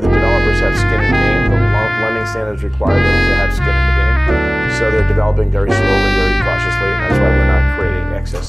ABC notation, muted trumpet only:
X:1
M:4/4
L:1/16
Q:"Swing 16ths" 1/4=85
K:Fdor
V:1 name="Muted trumpet"
A4 F =A _A2 F6 z2 | A4 F3 E D6 z2 | G4 F3 E D6 z2 |]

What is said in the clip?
the developers have skin in the game. The lo- lending standards require them to have skin in the game. So they're developing very slowly, very cautiously, and that's why we're not creating excess